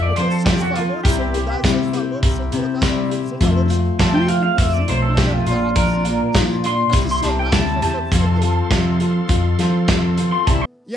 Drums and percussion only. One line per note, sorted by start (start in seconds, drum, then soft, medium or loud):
0.16 closed hi-hat medium
0.46 kick loud
0.46 snare loud
0.46 closed hi-hat loud
0.76 closed hi-hat medium
1.05 kick loud
1.05 closed hi-hat medium
1.34 closed hi-hat medium
1.64 kick medium
1.64 snare medium
1.64 closed hi-hat medium
1.93 closed hi-hat medium
2.23 kick loud
2.23 closed hi-hat medium
2.52 closed hi-hat medium
2.82 kick loud
2.82 snare loud
2.82 closed hi-hat medium
3.11 closed hi-hat medium
3.41 kick loud
3.41 closed hi-hat medium
3.70 closed hi-hat medium
3.99 kick loud
3.99 snare loud
3.99 closed hi-hat medium
4.28 closed hi-hat medium
4.58 kick loud
4.58 closed hi-hat medium
4.88 closed hi-hat medium
5.17 kick loud
5.17 snare loud
5.17 closed hi-hat medium
5.46 closed hi-hat medium
5.76 kick loud
5.76 closed hi-hat medium
6.05 closed hi-hat medium
6.34 kick loud
6.34 snare loud
6.34 closed hi-hat medium
6.64 closed hi-hat medium
6.93 kick medium
6.93 closed hi-hat medium
7.23 snare soft
7.23 closed hi-hat medium
7.52 kick loud
7.52 snare loud
7.52 closed hi-hat medium
7.82 closed hi-hat medium
8.12 kick loud
8.12 closed hi-hat medium
8.42 closed hi-hat medium
8.71 kick loud
8.71 snare loud
8.71 closed hi-hat medium
9.00 closed hi-hat medium
9.29 kick loud
9.29 closed hi-hat medium
9.59 snare soft
9.59 closed hi-hat medium
9.88 kick loud
9.88 snare loud
9.88 closed hi-hat medium
10.18 closed hi-hat medium
10.47 kick loud
10.47 closed hi-hat medium